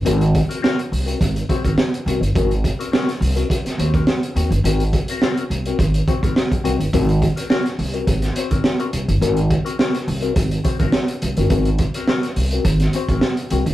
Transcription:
<<
  \new Staff \with { instrumentName = "Clean electric guitar" } { \time 4/4 \key aes \mixolydian \tempo 4 = 105 <c' ges' bes'>16 r8 <c' ges' bes'>16 <c' ges' bes'>16 r8 <c' ges' bes'>16 r8 <c' ges' c''>16 <c' ges' bes'>16 r8 <c' ges' bes'>16 r16 | <c' ges' bes'>16 r8 <c' ges' bes'>16 <c' ges' bes'>16 r8 <c' ges' bes'>16 r8 <c' ges' c''>16 <c' ges' bes'>16 r8 <c' ges' bes'>16 r16 | <c' ges' bes'>16 r8 <c' ges' bes'>16 <c' ges' bes'>16 r8 <c' ges' bes'>16 r8 <c' ges' c''>16 <c' ges' bes'>16 r8 <c' ges' bes'>16 r16 | <c' ges' bes'>16 r8 <c' ges' bes'>16 <c' ges' bes'>16 r8 <c' ges' bes'>16 r8 <c' ges' c''>16 <c' ges' bes'>16 r16 <c' ges' bes'>16 r8 |
<c' ges' bes'>16 r8 <c' ges' bes'>16 <c' ges' bes'>16 r8 <c' ges' bes'>16 r8 <c' ges' c''>16 <c' ges' bes'>16 r8. <c' ges' bes'>16 | <c' ges' bes'>16 r8 <c' ges' bes'>16 <c' ges' bes'>16 r8 <c' ges' bes'>16 r8 <c' ges' c''>16 <c' ges' bes'>16 r8 <c' ges' bes'>16 r16 | }
  \new Staff \with { instrumentName = "Upright bass" } { \clef bass \time 4/4 \key aes \mixolydian aes,,8. r8. c,8 aes,,8 r16 aes,,16 r8 c,16 g,,16 | aes,,8. r8. c,8 r8 ees,8 r8 ees,16 g,,16 | aes,,8. r8. c,8 aes,,8 r16 aes,,16 r8 c,16 g,,16 | aes,,8. r8. c,8 aes,,8 r16 aes,,16 r8 c,16 g,,16 |
aes,,8. r8. c,8 aes,,8 r16 aes,,16 r8 c,16 g,,16 | aes,,8. r8. c,8 aes,,8 r16 aes,,16 r8 c,16 g,,16 | }
  \new DrumStaff \with { instrumentName = "Drums" } \drummode { \time 4/4 hh16 hh16 <hh bd>16 hh16 sn16 hh16 hho16 hh16 <hh bd>16 hh16 <hh bd>16 <hh bd>16 sn16 hh16 hh16 hh16 | <hh bd>16 hh16 <hh bd>16 hh16 sn16 <hh sn>16 hho16 hh16 <hh bd>16 <hh sn>16 hh16 <hh bd>16 sn16 hh16 hh16 hh16 | hh16 hh16 <hh bd>16 hh16 sn16 hh16 hh16 hh16 <hh bd>16 hh16 <hh bd>16 <hh bd>16 sn16 <hh bd>16 hh16 hh16 | <hh bd>16 hh16 <hh bd>16 hh16 sn16 <hh sn>16 hho16 hh16 <hh bd>16 <hh sn>16 hh16 <hh bd>16 sn16 hh16 hh16 hh16 |
hh16 hh16 <hh bd>16 hh16 sn16 <hh sn>16 hho16 hh16 <hh bd>16 hh16 <hh bd>16 <hh bd>16 sn16 hh16 hh16 hh16 | <hh bd>16 hh16 <hh bd>16 hh16 sn16 <hh sn>16 hho16 hh16 <hh bd>16 <hh sn>16 hh16 <hh bd>16 sn16 hh16 hh16 hh16 | }
>>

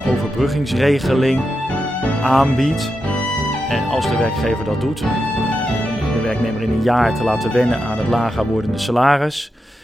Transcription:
<<
  \new Staff \with { instrumentName = "Violin" } { \time 3/4 \key d \major \tempo 4 = 181 d''4 r2 | r8 e''8 a''4 fis''4 | e''8. d''16 e''4 e''8. r16 | b''4. g''8 a''4 |
g''8 bes''4 r4. | a''4. fis''8 e''8 d''8~ | d''2 r4 | a''4. fis''8 e''4 |
d''4 r2 | }
  \new Staff \with { instrumentName = "String section" } { \time 3/4 \key d \major <a b g'>8 r8 <a b g'>8 r8 <a b g'>8 r8 | <d' e' fis'>8 r8 <d' e' fis'>8 r8 <d' e' fis'>8 r8 | <b cis' a'>8 r8 <b cis' a'>8 r8 <b cis' a'>8 r8 | <b d' g'>8 r8 <b d' g'>8 r8 <b d' g'>8 r8 |
<bes d' g'>8 r8 <bes d' g'>8 r8 <bes d' g'>8 r8 | <a d' fis'>8 r8 <a d' fis'>8 r8 <a cis' g'>8 r8 | <b d' fis'>8 r8 <b d' fis'>8 r8 <b d' fis'>8 r8 | r2. |
r2. | }
  \new Staff \with { instrumentName = "Grand piano" } { \clef bass \time 3/4 \key d \major <g,, g, g b d' a'>8 r8 <d, d g b d' a'>8 r8 <g,, g, g b d' a'>8 r8 | <fis, fis d' e' a'>8 r8 <fis, fis d' e' a'>8 r8 <fis, fis d' e' a'>8 r8 | <a,, a, e b cis' a'>8 r8 <e,, e, e b cis' a'>8 r8 <a,, a, e b cis' a'>8 r8 | <g,, g, d g b g'>8 r8 <d, d g b g'>8 r8 <g,, g, d g b g'>8 r32 e,32 f,32 fis,32 |
<g,, g, d g bes g'>8 r8 <d, d g bes g'>8 r8 <g,, g, d g bes g'>8 r8 | <a,, a, d fis a fis'>8 r8 <a,, a, d fis a fis'>8 r8 <a,, a, cis g a e'>8 r8 | <d, d a b fis'>8 r8 <a,, a, d a b fis'>8 r8 <d, d a b fis'>8 r8 | <d, d fis a fis'>8 r8 <a,, a, d fis a fis'>8 r8 <d, d fis a fis'>8 r8 |
<g,, g, d a b g'>8 r8 <d, d a b g'>8 r8 <g,, g, d a b g'>8 r8 | }
  \new Staff \with { instrumentName = "Double bass" } { \clef bass \time 3/4 \key d \major g,,8 r8 d,8 r8 g,,8 r8 | fis,,8 r8 fis,,8 r8 fis,,8 r8 | a,,8 r8 e,,8 r8 a,,8 r8 | g,,8 r8 d,8 r8 g,,8 f,,8 |
g,,8 r8 d,8 r8 g,,8 r8 | a,,8 r8 a,,8 r8 a,,8 r8 | d,8 r8 a,,8 r8 d,8 r8 | d,8 r8 a,,8 r8 d,8 r8 |
g,,8 r8 d,8 r8 g,,8 r8 | }
>>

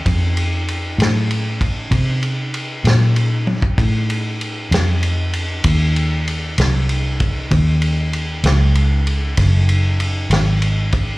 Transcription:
<<
  \new Staff \with { instrumentName = "Fingered electric bass" } { \clef bass \time 12/8 \key f \phrygian \tempo 4. = 64 f,4. a,4. c4. bes,4. | a,4. f,4. ees,4. c,4. | ees,4. des,4. ges,,4. aes,,4. | }
  \new DrumStaff \with { instrumentName = "Drums" } \drummode { \time 12/8 <bd cymr>8 cymr8 cymr8 <cymr sn>8 cymr8 <bd cymr>8 <bd cymr>8 cymr8 cymr8 <cymr sn>8 cymr8 tommh16 bd16 | <bd cymr>8 cymr8 cymr8 <cymr sn>8 cymr8 cymr8 <bd cymr>8 cymr8 cymr8 <cymr sn>8 cymr8 <bd cymr>8 | <bd cymr>8 cymr8 cymr8 <cymr sn>8 cymr8 cymr8 <bd cymr sn>8 cymr8 cymr8 <cymr sn>8 cymr8 <bd cymr>8 | }
>>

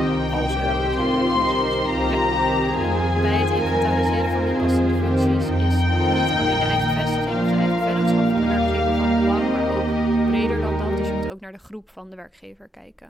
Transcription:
<<
  \new Staff \with { instrumentName = "Violin section" } { \time 3/4 \key ees \major \tempo 4 = 65 g''4 c'''4 bes''4 | aes''2~ aes''8 r8 | g''2 f''4 | f''4 ees''4 r4 | }
  \new Staff \with { instrumentName = "Violin section" } { \time 3/4 \key ees \major r8 <g' c''>4 <g' c''>4 <g' c''>8 | <f' c''>8 <f' c''>4 <f' c''>4 <f' c''>8 | r8 <f' a'>8 <ees' bes'>8 <ees' bes'>8 <d' bes'>8 <d' bes'>8 | <ees' bes'>8 <ees' bes'>4 <ees' bes'>4 <ees' bes'>8 | }
  \new Staff \with { instrumentName = "Cello section" } { \time 3/4 \key ees \major ees'8 g'8 f'8 ees'8 f'8 g'8 | aes'4 bes'4 aes'8 g'8 | ees'2 f'4 | g'2~ g'8 r8 | }
  \new Staff \with { instrumentName = "Viola section" } { \time 3/4 \key ees \major r8 <ees c'>4 <ees c'>4 <ees c'>8 | <ees c'>8 <ees c'>4 <ees c'>4 <ees c'>8 | r8 <ees c'>8 <ees bes>8 <ees bes>8 <f bes>8 <f bes>8 | <g bes>8 <g bes>8 c'8 bes8 aes8 g8 | }
  \new Staff \with { instrumentName = "Double bass section" } { \clef bass \time 3/4 \key ees \major c,4 c,4 c,4 | f,4 f,4 f,4 | f,4 bes,,4 bes,,4 | ees,4 ees,4 ees,4 | }
>>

